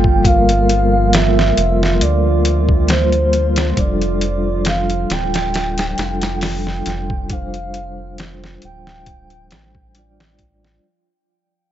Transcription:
0.00 1.53 G1 loud
0.00 10.85 F3 medium
0.00 0.17 G3 medium
0.00 0.19 A#3 medium
0.00 0.21 F4 medium
0.00 10.85 F4 medium
0.00 0.22 A4 medium
0.00 0.27 G5 loud
0.04 kick medium
0.23 0.61 G3 medium
0.23 0.62 A#3 medium
0.23 0.63 F4 medium
0.23 1.13 F5 loud
0.23 kick loud
0.23 closed hi-hat medium
0.28 0.64 A#4 loud
0.49 closed hi-hat soft
0.69 closed hi-hat medium
1.13 2.04 E5 loud
1.13 snare loud
1.13 closed hi-hat medium
1.39 snare medium
1.57 2.03 F1 medium
1.57 closed hi-hat medium
1.83 snare medium
2.01 3.74 D2 medium
2.01 2.90 D5 medium
2.01 closed hi-hat medium
2.45 closed hi-hat medium
2.69 kick medium
2.87 3.72 G3 medium
2.87 3.73 A#3 medium
2.87 3.73 F4 medium
2.87 3.74 C5 medium
2.87 snare loud
2.87 closed hi-hat medium
2.92 3.74 C5 loud
3.12 closed hi-hat soft
3.33 closed hi-hat medium
3.56 snare loud
3.56 closed hi-hat medium
3.74 5.06 F1 medium
3.74 5.91 G3 medium
3.74 5.93 D4 medium
3.74 kick loud
3.74 closed hi-hat medium
3.79 5.95 F4 medium
3.79 4.69 D5 loud
3.84 5.96 A4 loud
4.01 closed hi-hat soft
4.21 closed hi-hat medium
4.65 5.11 F5 loud
4.65 snare loud
4.65 closed hi-hat medium
4.90 closed hi-hat soft
5.10 5.94 D1 medium
5.10 6.39 G5 loud
5.10 snare loud
5.10 closed hi-hat medium
5.34 snare loud
5.34 closed hi-hat medium
5.54 snare loud
5.54 closed hi-hat medium
5.78 snare loud
5.78 closed hi-hat medium
5.95 6.82 F1 medium
5.95 7.24 G3 medium
5.95 7.26 D4 medium
5.95 snare loud
5.95 closed hi-hat medium
6.02 7.27 F4 medium
6.02 7.29 A4 medium
6.22 snare loud
6.22 closed hi-hat medium
6.41 7.27 G5 loud
6.41 snare loud
6.41 open hi-hat medium
6.67 snare soft
6.86 8.59 F1 medium
6.86 snare soft
6.86 closed hi-hat medium
7.10 kick medium
7.27 7.67 G3 medium
7.27 7.68 D4 medium
7.27 7.34 G5 medium
7.27 kick loud
7.27 closed hi-hat medium
7.32 7.69 F4 medium
7.32 7.69 C5 medium
7.32 8.19 F5 loud
7.54 closed hi-hat soft
7.74 closed hi-hat medium
8.18 snare loud
8.18 closed hi-hat medium
8.44 snare medium
8.62 9.53 D1 medium
8.62 10.36 G5 loud
8.62 closed hi-hat medium
8.87 snare medium
9.06 kick loud
9.06 closed hi-hat medium
9.30 closed hi-hat soft
9.51 10.80 A1 medium
9.51 snare loud
9.51 closed hi-hat medium
9.75 kick medium
9.94 10.78 G3 medium
9.94 10.79 D4 medium
9.94 10.79 F4 medium
9.94 closed hi-hat medium
9.98 10.80 D5 loud
10.20 snare loud
10.39 kick medium
10.39 closed hi-hat medium
10.64 snare medium

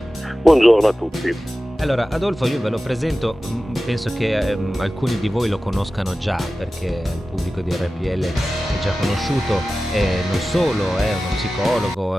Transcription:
0.00 0.11 D#1 medium
0.00 0.13 G3 medium
0.00 0.47 A#3 medium
0.00 0.47 D#4 medium
0.14 0.44 C2 medium
0.14 0.47 G3 medium
0.14 closed hi-hat medium
0.47 0.77 B1 medium
0.47 2.11 B2 medium
0.47 kick medium
0.47 closed hi-hat medium
0.78 1.09 B1 medium
0.78 2.44 F#3 medium
0.78 closed hi-hat medium
1.12 1.42 B1 medium
1.12 1.77 B3 medium
1.12 snare medium
1.12 closed hi-hat medium
1.31 snare soft
1.44 1.75 B1 medium
1.44 2.42 D#4 medium
1.44 closed hi-hat medium
1.78 2.09 B1 medium
1.78 2.75 B3 medium
1.78 kick medium
1.78 closed hi-hat medium
2.11 2.42 B1 medium
2.11 3.10 F#4 medium
2.11 kick medium
2.11 closed hi-hat medium
2.43 2.74 B2 medium
2.43 3.09 D#4 medium
2.43 snare medium
2.43 closed hi-hat medium
2.76 3.07 B1 medium
2.76 3.10 B3 medium
2.76 closed hi-hat medium
3.10 3.40 F#1 medium
3.10 4.75 F#2 medium
3.10 kick medium
3.10 closed hi-hat medium
3.41 3.72 F#1 medium
3.41 5.07 F#3 medium
3.41 closed hi-hat medium
3.75 4.05 F#1 medium
3.75 4.39 A#3 medium
3.75 snare medium
3.75 closed hi-hat medium
4.08 4.38 F#1 medium
4.08 5.05 C#4 medium
4.08 closed hi-hat medium
4.41 4.72 F#1 medium
4.41 5.39 A#3 medium
4.41 kick medium
4.41 closed hi-hat medium
4.74 5.05 F#1 medium
4.74 5.73 F#4 medium
4.74 kick medium
4.74 closed hi-hat medium
5.06 5.37 F#1 medium
5.06 5.73 C#4 medium
5.06 snare medium
5.06 closed hi-hat medium
5.40 5.70 F1 medium
5.40 5.73 A#3 medium
5.40 closed hi-hat medium
5.73 6.03 E1 medium
5.73 7.38 E2 medium
5.73 kick medium
5.73 closed hi-hat medium
6.05 6.36 E1 medium
6.05 7.71 E3 medium
6.05 closed hi-hat medium
6.38 6.69 E1 medium
6.38 7.03 G#3 medium
6.38 snare medium
6.38 closed hi-hat medium
6.71 7.01 E1 medium
6.71 7.69 B3 medium
6.71 closed hi-hat medium
6.89 kick medium
7.05 7.35 E1 medium
7.05 8.03 G#3 medium
7.05 kick medium
7.05 closed hi-hat medium
7.37 7.68 E1 medium
7.37 8.36 E4 medium
7.37 kick medium
7.37 closed hi-hat medium
7.70 8.00 E2 medium
7.70 8.36 B3 medium
7.70 snare loud
7.70 closed hi-hat medium
8.04 8.33 C#2 medium
8.04 8.36 G#3 medium
8.04 kick soft
8.21 snare medium
8.36 8.62 D#1 medium
8.36 8.68 D#2 medium
8.36 8.68 A#2 loud
8.36 8.69 D#3 loud
8.36 9.05 D#5 medium
8.36 kick loud
8.36 crash loud
8.54 snare soft
8.69 8.94 D#1 medium
8.69 9.01 D#2 medium
8.69 9.02 A#2 medium
8.69 9.02 D#3 loud
8.69 kick medium
9.02 9.27 D#1 medium
9.02 9.34 D#2 medium
9.02 9.35 A#2 medium
9.02 9.36 D#3 medium
9.02 9.70 G5 loud
9.02 snare loud
9.02 open hi-hat medium
9.35 9.60 D#1 medium
9.35 9.68 D#2 medium
9.35 9.68 A#2 medium
9.35 9.69 D#3 medium
9.69 10.18 D#1 medium
9.69 10.00 D#2 medium
9.69 10.01 A#2 loud
9.69 10.01 D#3 loud
9.69 10.03 F5 medium
9.69 open hi-hat medium
10.01 10.32 D#2 medium
10.01 10.33 A#2 medium
10.01 10.34 D#3 medium
10.01 10.62 D#5 medium
10.01 kick medium
10.34 10.59 D#1 medium
10.34 10.65 D#2 medium
10.34 10.66 A#2 medium
10.34 10.66 D#3 medium
10.34 snare loud
10.34 open hi-hat medium
10.66 10.91 A#1 medium
10.66 10.97 D#2 medium
10.66 10.97 A#2 medium
10.66 10.97 D#3 medium
10.98 11.23 B1 medium
10.98 11.31 B2 medium
10.98 11.31 F#3 loud
10.98 11.33 B3 loud
10.98 11.60 F#5 loud
10.98 kick loud
10.98 open hi-hat medium
11.32 11.57 B1 medium
11.32 11.63 B2 medium
11.32 11.64 F#3 medium
11.32 11.65 B3 medium
11.32 kick medium
11.64 11.89 B1 medium
11.64 11.95 B2 medium
11.64 11.95 F#3 medium
11.64 11.95 B3 loud
11.64 11.95 A#5 loud
11.64 snare loud
11.64 open hi-hat medium

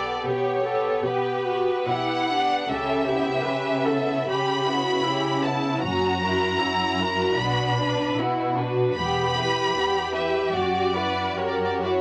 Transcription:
0.00 0.13 B1 soft
0.00 0.13 B2 soft
0.00 0.24 B3 soft
0.00 0.24 G4 soft
0.00 0.25 A4 soft
0.00 0.26 D5 soft
0.24 0.91 B2 soft
0.24 0.63 B3 soft
0.24 0.63 G4 soft
0.24 1.02 C#5 soft
0.63 1.03 B3 soft
0.63 1.03 G4 soft
0.63 1.02 A4 soft
1.02 1.75 B2 soft
1.02 1.44 B3 soft
1.02 1.45 G4 soft
1.02 1.44 G4 soft
1.02 1.89 B4 soft
1.44 1.87 B3 soft
1.44 1.88 F#4 soft
1.44 1.87 G4 soft
1.87 2.55 B2 soft
1.87 2.28 B3 soft
1.87 2.29 E4 soft
1.87 2.28 G4 soft
1.87 2.68 F#5 medium
2.29 2.67 B3 soft
2.29 2.67 D4 soft
2.29 2.67 G4 soft
2.67 3.31 C#2 soft
2.67 3.34 C#3 soft
2.67 3.03 C#4 soft
2.67 3.03 G4 soft
2.67 3.04 A4 soft
2.67 4.27 E5 medium
3.05 3.45 B3 soft
3.05 3.43 G4 soft
3.09 3.45 E4 soft
3.42 4.18 C#3 soft
3.42 3.85 C#4 soft
3.42 3.85 G4 soft
3.42 3.84 B4 soft
3.83 4.28 B3 soft
3.83 4.28 E4 soft
3.83 4.27 A4 soft
4.27 4.95 C#3 soft
4.27 4.64 C#4 soft
4.27 4.66 G4 soft
4.27 4.65 G4 soft
4.27 5.41 B5 medium
4.66 5.04 B3 soft
4.66 5.04 E4 soft
4.66 5.04 F#4 soft
5.04 5.73 C#3 soft
5.04 5.43 C#4 soft
5.04 5.42 E4 soft
5.04 5.43 G4 soft
5.42 5.82 B3 soft
5.42 5.81 E4 soft
5.42 5.82 E4 soft
5.42 5.82 A5 medium
5.81 6.49 F#1 soft
5.81 6.52 F#2 medium
5.81 6.20 C#4 soft
5.81 6.60 F#4 soft
5.81 6.20 F#4 soft
5.81 7.34 A#5 medium
6.24 6.62 E4 soft
6.24 6.62 A#4 soft
6.60 7.28 F#2 soft
6.60 6.99 C#4 soft
6.60 6.99 E4 soft
6.60 6.99 F#4 soft
6.98 7.38 E4 soft
6.98 7.37 F#4 soft
6.98 7.38 A#4 soft
7.36 8.04 B1 soft
7.36 8.07 B2 soft
7.36 7.75 B3 soft
7.36 8.16 D4 soft
7.36 7.75 F#4 soft
7.36 8.16 B5 medium
7.80 8.18 D4 soft
7.80 8.18 B4 soft
8.16 8.86 B2 soft
8.16 8.57 B3 soft
8.16 8.56 E4 soft
8.16 8.57 F#4 soft
8.56 8.96 D4 soft
8.56 8.96 F#4 soft
8.56 8.97 B4 soft
8.95 9.62 E1 soft
8.95 9.65 E2 soft
8.95 9.34 B3 soft
8.95 9.74 G4 soft
8.95 9.34 G4 soft
8.95 10.09 B5 medium
9.35 9.74 E4 soft
9.35 9.75 B4 soft
9.74 10.44 E2 soft
9.74 10.14 B3 soft
9.74 10.52 G4 soft
9.74 10.14 G4 soft
10.14 10.54 E4 soft
10.14 10.54 B4 soft
10.14 10.54 E5 medium
10.52 11.24 F#1 soft
10.52 11.26 F#2 soft
10.52 10.91 F#4 soft
10.52 10.95 F#4 soft
10.52 10.91 G4 soft
10.52 11.36 D5 medium
10.94 11.36 E4 soft
10.94 11.35 F#4 soft
10.94 11.36 B4 soft
11.35 12.01 F#2 soft
11.35 11.78 F#4 soft
11.35 11.80 G4 soft
11.35 11.81 A#4 soft
11.35 11.45 C#5 soft
11.46 11.55 D5 soft
11.56 11.64 C#5 soft
11.64 11.72 D5 soft
11.73 11.81 C#5 soft
11.80 12.01 E4 soft
11.80 12.01 F#4 soft
11.80 11.91 D5 soft
11.91 12.01 C#5 soft

